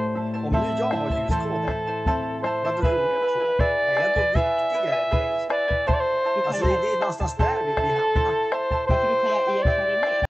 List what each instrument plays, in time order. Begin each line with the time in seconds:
Already playing: nylon-string guitar A2, charango E4 A4 C5 E5 A5, soprano saxophone C5
0.15 nylon-string guitar E4, charango E4 C5 E5 A5
0.34 charango E4 C5 A5
0.52 nylon-string guitar C4, charango E4 A4 C5 E5 A5, soprano saxophone E5, bombo low
0.91 charango E4 C5 E5 A5, nylon-string guitar E4, bombo rim
1.10 charango E4 C5 A5, bombo low
1.29 nylon-string guitar E3, charango E4 A4 C5 E5 A5, soprano saxophone A4, bombo low
1.68 nylon-string guitar E4, charango E4 C5 E5 A5, bombo rim, bombo low
1.87 charango E4 C5 A5
2.06 nylon-string guitar C4, charango E4 A4 C5 E5 A5, bombo low
2.43 nylon-string guitar E4, charango E4 C5 E5 A5, soprano saxophone C5, bombo rim
2.65 charango E4 C5 A5
2.82 charango E4 G#4 B4 E5 G#5, soprano saxophone B4, bombo low
3.22 charango E4 B4 E5 G#5
3.40 charango E4 B4 G#5
3.59 charango E4 G#4 B4 E5 G#5, soprano saxophone D5, bombo low
3.97 charango E4 B4 E5 G#5, bombo rim
4.16 charango E4 B4 G#5, bombo low
4.35 charango E4 G#4 B4 E5 G#5, soprano saxophone E5, bombo low
4.74 charango E4 B4 E5 G#5
4.92 charango E4 B4 G#5, soprano saxophone E5
5.11 charango E4 G#4 B4 E5 G#5, bombo low
5.49 charango E4 B4 E5 G#5, soprano saxophone D5, bombo rim
5.68 charango E4 B4 G#5, bombo low
5.87 charango E4 A4 C5 E5 A5, soprano saxophone C5, bombo low
5.94 soprano saxophone D5
6.00 soprano saxophone C5
6.24 charango E4 C5 E5 A5
6.44 charango E4 C5 A5
6.54 soprano saxophone D5
6.62 charango E4 A4 C5 E5 A5, soprano saxophone C5, bombo low
7.01 charango E4 C5 E5 A5, bombo rim
7.20 charango E4 C5 A5, bombo low
7.39 charango E4 A4 C5 E5 A5, soprano saxophone A4, bombo low
7.77 charango E4 C5 E5 A5, bombo rim, bombo low
7.96 charango E4 C5 A5
8.15 charango E4 A4 C5 E5 A5, bombo low
8.52 charango E4 C5 E5 A5, soprano saxophone C5, bombo rim
8.71 charango E4 C5 A5, bombo low
8.87 charango E4 G4 C5 E5 G5, soprano saxophone C5, bombo low
9.29 charango E4 C5 E5 G5
9.47 charango E4 C5 G5
9.62 charango G4 E5, soprano saxophone D5, bombo low
9.67 charango E4 C5 G5
10.03 charango E4 C5 E5 G5, bombo rim
10.22 bombo low